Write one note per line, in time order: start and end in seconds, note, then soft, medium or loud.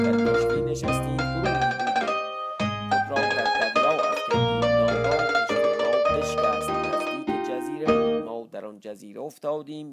0.00 0.22 G#1 medium
0.00 0.23 A#3 medium
0.04 0.08 F5 medium
0.13 0.16 F5 soft
0.18 0.22 F5 medium
0.25 0.53 A#1 medium
0.25 0.72 F4 soft
0.25 0.73 A#4 soft
0.25 0.73 D5 soft
0.25 0.30 F5 medium
0.34 0.38 F5 medium
0.41 0.45 F5 medium
0.50 0.54 F5 soft
0.56 0.82 C2 medium
0.83 1.60 C2 loud
0.83 1.42 C4 medium
0.88 0.96 D#5 medium
1.19 1.43 F5 medium
1.43 1.90 G4 soft
1.43 1.91 C5 soft
1.43 1.91 D#5 medium
1.43 1.52 G5 medium
1.55 1.60 G5 medium
1.61 1.68 G5 medium
1.71 1.76 G5 medium
1.79 1.84 G5 medium
1.87 1.91 G5 medium
1.96 1.99 G5 medium
2.01 2.48 G4 soft
2.01 2.48 C5 soft
2.01 2.49 D#5 medium
2.01 2.05 F5 medium
2.08 2.58 D#5 medium
2.60 3.35 G#1 medium
2.60 3.16 G#3 soft
2.60 2.91 D#5 medium
2.91 2.99 G5 medium
3.16 3.64 G#4 soft
3.16 3.64 C5 soft
3.16 3.64 D#5 medium
3.16 3.22 G#5 medium
3.23 3.29 G#5 medium
3.31 3.37 G#5 medium
3.38 3.44 G#5 medium
3.45 3.54 G#5 medium
3.55 3.60 G#5 medium
3.62 3.69 G#5 medium
3.76 4.22 G#4 medium
3.76 4.22 C5 soft
3.76 3.82 D#5 medium
3.76 4.23 D#5 medium
3.83 3.89 D#5 medium
3.91 3.97 D#5 medium
3.99 4.02 D#5 medium
4.03 4.11 D#5 medium
4.12 4.15 D#5 medium
4.16 4.25 D#5 medium
4.31 5.10 A#1 loud
4.31 4.90 A#3 medium
4.31 4.60 A#4 medium
4.62 4.89 D5 medium
4.88 5.38 G#4 medium
4.88 5.38 A#4 soft
4.88 5.38 D5 medium
4.88 4.94 F5 medium
4.95 5.03 F5 medium
5.04 5.10 F5 medium
5.11 5.18 F5 medium
5.19 5.28 F5 medium
5.29 5.34 F5 medium
5.35 5.43 F5 medium
5.49 5.97 G#4 soft
5.49 5.97 A#4 soft
5.49 5.55 D5 medium
5.49 5.97 D5 medium
5.56 5.63 D5 medium
5.64 5.72 D5 medium
5.73 5.78 D5 medium
5.79 5.84 D5 medium
5.85 5.92 D5 medium
5.93 6.02 D5 medium
6.05 6.86 D#2 medium
6.05 6.66 D#3 soft
6.05 6.13 D#5 medium
6.14 6.20 D#5 medium
6.21 6.28 D#5 soft
6.29 6.36 D#5 soft
6.38 6.42 D#5 medium
6.43 6.51 D#5 medium
6.52 6.59 D#5 soft
6.61 6.67 D#5 soft
6.68 7.16 D#4 soft
6.68 7.16 F4 soft
6.68 7.16 G4 soft
6.68 6.73 D#5 soft
6.74 6.82 D#5 soft
6.83 6.92 D#5 medium
6.93 6.99 D#5 soft
7.00 7.05 D#5 medium
7.07 7.14 D#5 medium
7.27 7.76 D#4 soft
7.27 7.76 F4 soft
7.27 7.76 G4 medium
7.85 8.17 D#2 medium
7.85 8.15 D#3 soft
7.85 8.16 A#3 soft
7.85 8.16 D#4 soft
7.85 8.16 G4 soft
7.85 8.17 A#4 medium
7.85 8.17 D#5 medium